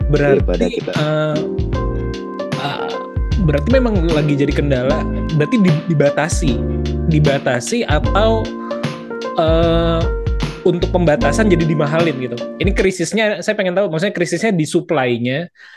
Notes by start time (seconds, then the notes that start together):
Already playing: G3 C4 D#4 F4 A4 D5
0.01 kick
0.16 closed hi-hat
0.40 kick
0.54 closed hi-hat
0.80 snare, closed hi-hat
0.93 snare, clap, closed hi-hat, tambourine
1.32 G3 C4 D#4 F4 G4, closed hi-hat
1.58 A1, kick, closed hi-hat
1.70 A#1 G3 C4 D4, kick
1.74 F4 A#4 C5, closed hi-hat
2.14 closed hi-hat
2.39 D5, closed hi-hat
2.52 C5, snare, clap, closed hi-hat, tambourine
2.79 A#4
2.90 C5, closed hi-hat
3.16 kick
3.31 D2, kick, closed hi-hat
3.70 A#4, kick, closed hi-hat
3.95 kick, closed hi-hat
4.09 G3 C4 D4 F4 C5, snare, clap, closed hi-hat, tambourine
4.50 C2, closed hi-hat
4.75 closed hi-hat
4.85 A3 C4 D#4
4.89 A1 G4 C5, closed hi-hat
5.29 closed hi-hat
5.55 closed hi-hat
5.68 D5, snare, clap, closed hi-hat, tambourine
6.06 D5, closed hi-hat
6.32 kick
6.43 A#3 D4 F4
6.47 D2 F#4 C5, closed hi-hat
6.85 closed hi-hat
7.11 closed hi-hat
7.25 snare, clap, closed hi-hat, tambourine
7.67 closed hi-hat
7.90 F#1, kick, closed hi-hat
8.01 G1 A#3 D4 F4, kick
8.05 A#4 C5, closed hi-hat
8.45 closed hi-hat
8.71 D5, closed hi-hat
8.84 C5, snare, clap, closed hi-hat, tambourine
9.10 A#4
9.22 C5, closed hi-hat
9.48 kick
9.63 A#1, kick, closed hi-hat
10.01 A#4, kick, closed hi-hat
10.27 kick, closed hi-hat
10.40 snare, clap, closed hi-hat, tambourine
10.81 A1, closed hi-hat
11.07 closed hi-hat
11.17 A#3 D4 F4
11.21 G1 A4 C5 D5, closed hi-hat
11.61 closed hi-hat
11.87 closed hi-hat
12.00 D5, snare, clap, closed hi-hat, tambourine
12.37 D5, closed hi-hat
12.64 kick
12.79 closed hi-hat